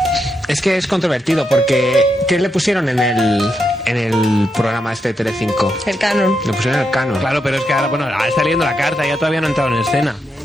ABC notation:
X:1
M:4/4
L:1/16
Q:1/4=144
K:Bbm
V:1 name="Cuban tres"
f2 z8 z2 e2 d2 | c2 d2 z8 g2 f2 | e2 f2 z3 B =A3 F4 z | z2 F2 c2 B4 c4 F2 |
C4 E4 c2 E4 c2- | c2 F2 c2 B4 c4 F2 |]